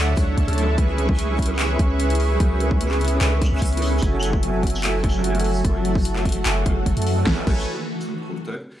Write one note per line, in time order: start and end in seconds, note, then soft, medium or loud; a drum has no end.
0.00 0.15 D2 loud
0.00 0.75 D3 medium
0.00 0.75 F#3 medium
0.00 3.98 E4 medium
0.00 0.75 C#5 medium
0.17 0.36 D2 medium
0.17 0.35 D4 medium
0.17 0.35 A4 medium
0.17 0.35 C#5 medium
0.17 0.35 E5 medium
0.17 0.35 F#5 medium
0.17 kick loud
0.17 closed hi-hat medium
0.37 0.46 D2 loud
0.37 0.45 D4 medium
0.37 0.45 A4 medium
0.37 0.45 C#5 medium
0.37 0.45 E5 medium
0.37 0.45 A5 loud
0.37 kick medium
0.37 closed hi-hat medium
0.48 0.79 D2 medium
0.48 0.76 D4 medium
0.48 0.76 A4 medium
0.48 0.76 C#5 medium
0.48 0.76 E5 medium
0.48 0.76 A5 medium
0.48 closed hi-hat soft
0.53 closed hi-hat medium
0.58 closed hi-hat medium
0.78 1.77 C#2 medium
0.78 3.99 C#3 medium
0.78 3.99 B3 medium
0.78 1.77 C#4 medium
0.78 1.77 G#4 medium
0.78 1.77 B4 medium
0.78 1.77 E5 medium
0.78 1.77 C#6 loud
0.78 kick loud
0.78 closed hi-hat medium
0.98 closed hi-hat medium
1.09 kick loud
1.19 closed hi-hat medium
1.39 kick medium
1.39 closed hi-hat soft
1.42 closed hi-hat medium
1.46 closed hi-hat medium
1.59 clap loud
1.59 closed hi-hat medium
1.79 2.38 C#2 loud
1.79 2.38 C#4 medium
1.79 2.38 G#4 medium
1.79 2.38 B4 medium
1.79 2.38 E5 medium
1.79 2.38 C#6 loud
1.79 kick loud
1.79 closed hi-hat medium
2.00 closed hi-hat medium
2.10 closed hi-hat soft
2.15 closed hi-hat medium
2.20 open hi-hat medium
2.40 3.19 C#2 medium
2.40 3.19 C#4 medium
2.40 3.19 G#4 medium
2.40 3.19 B4 medium
2.40 3.19 E5 medium
2.40 3.19 C#6 loud
2.40 kick loud
2.40 closed hi-hat medium
2.60 closed hi-hat medium
2.71 kick loud
2.81 closed hi-hat medium
2.91 clap soft
3.01 closed hi-hat soft
3.05 closed hi-hat medium
3.08 closed hi-hat medium
3.21 3.50 C#2 loud
3.21 3.33 C#4 medium
3.21 3.33 G#4 medium
3.21 3.33 B4 medium
3.21 3.33 E5 medium
3.21 3.33 C#6 loud
3.21 clap loud
3.21 closed hi-hat medium
3.42 kick loud
3.42 closed hi-hat medium
3.52 3.60 C#2 medium
3.52 3.59 C#4 loud
3.52 3.59 G#4 medium
3.52 3.59 B4 medium
3.52 3.59 E5 medium
3.52 3.59 C#6 loud
3.62 4.00 C#2 loud
3.62 4.00 C#4 medium
3.62 4.00 G#4 medium
3.62 4.00 B4 medium
3.62 4.00 E5 medium
3.62 4.00 C#6 medium
3.62 kick medium
3.62 closed hi-hat medium
3.73 closed hi-hat soft
3.77 closed hi-hat medium
3.82 open hi-hat medium
4.02 5.02 F#1 loud
4.02 7.23 E3 medium
4.02 5.01 F#3 loud
4.02 7.23 A3 medium
4.02 5.01 F#4 medium
4.02 7.23 F#4 medium
4.02 5.01 A4 medium
4.02 5.01 E5 medium
4.02 5.01 G#5 loud
4.02 kick loud
4.02 closed hi-hat medium
4.23 closed hi-hat medium
4.33 kick loud
4.43 closed hi-hat medium
4.63 kick medium
4.63 closed hi-hat soft
4.67 closed hi-hat medium
4.70 closed hi-hat medium
4.84 clap loud
4.84 closed hi-hat medium
5.04 5.63 F#1 medium
5.04 5.62 F#3 medium
5.04 5.62 F#4 medium
5.04 5.62 A4 medium
5.04 5.62 E5 medium
5.04 5.62 G#5 loud
5.04 kick loud
5.04 closed hi-hat medium
5.24 closed hi-hat medium
5.35 closed hi-hat medium
5.40 closed hi-hat medium
5.44 open hi-hat medium
5.64 6.44 F#1 loud
5.64 6.43 F#3 medium
5.64 6.43 F#4 medium
5.64 6.43 A4 medium
5.64 6.43 E5 medium
5.64 6.43 A5 loud
5.64 kick loud
5.64 closed hi-hat medium
5.85 closed hi-hat medium
5.95 kick loud
6.05 closed hi-hat medium
6.16 clap soft
6.25 kick medium
6.25 closed hi-hat medium
6.29 closed hi-hat medium
6.32 closed hi-hat medium
6.45 6.64 F#1 loud
6.45 6.58 F#3 medium
6.45 6.58 F#4 medium
6.45 6.58 A4 medium
6.45 6.58 E5 medium
6.45 6.58 G#5 loud
6.45 clap loud
6.45 closed hi-hat medium
6.66 6.84 F#1 loud
6.66 6.84 F#3 medium
6.66 6.84 F#4 medium
6.66 6.84 A4 medium
6.66 6.84 E5 medium
6.66 6.84 F#5 medium
6.66 kick loud
6.66 closed hi-hat medium
6.86 6.95 F#1 loud
6.86 6.94 F#3 medium
6.86 6.94 F#4 medium
6.86 6.94 A4 medium
6.86 6.94 E5 medium
6.86 6.94 A5 loud
6.86 kick medium
6.86 closed hi-hat medium
6.97 7.25 F#2 medium
6.97 7.24 F#3 medium
6.97 7.24 F#4 medium
6.97 7.24 A4 medium
6.97 7.24 E5 medium
6.97 7.24 A5 medium
6.97 closed hi-hat medium
7.02 closed hi-hat medium
7.07 open hi-hat medium
7.27 7.38 A1 loud
7.27 7.38 A3 medium
7.27 7.38 A4 medium
7.27 7.38 B4 medium
7.27 7.38 C#5 medium
7.27 7.38 G#5 medium
7.27 kick loud
7.27 snare medium
7.47 7.66 A1 loud
7.47 7.62 A3 medium
7.47 7.62 A4 medium
7.47 7.62 B4 medium
7.47 7.62 C#5 medium
7.47 7.62 G#5 medium
7.47 kick loud
7.47 crash medium